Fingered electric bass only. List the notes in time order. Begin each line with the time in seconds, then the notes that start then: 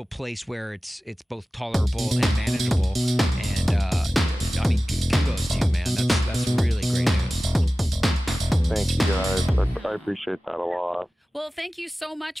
1.74 B1
1.99 B2
2.11 B2
2.23 B1
2.47 B2
2.59 B2
2.71 B1
2.95 B2
3.20 B1
3.44 E1
3.56 E1
3.68 E2
3.92 E1
4.05 E1
4.16 E2
4.41 E1
4.53 E1
4.65 E2
4.89 E1
5.13 E2
5.38 E1
5.50 E1
5.86 B2
5.98 B2
6.10 B1
6.34 B2
6.47 B2
6.58 B1
6.82 B2
7.07 B1
7.31 E1
7.44 E1
7.55 E2
7.79 E1
7.92 E1
8.03 E2
8.28 E1
8.40 E1
8.52 E2
8.76 E1
9.00 E2
9.25 E1
9.37 E1
9.49 B1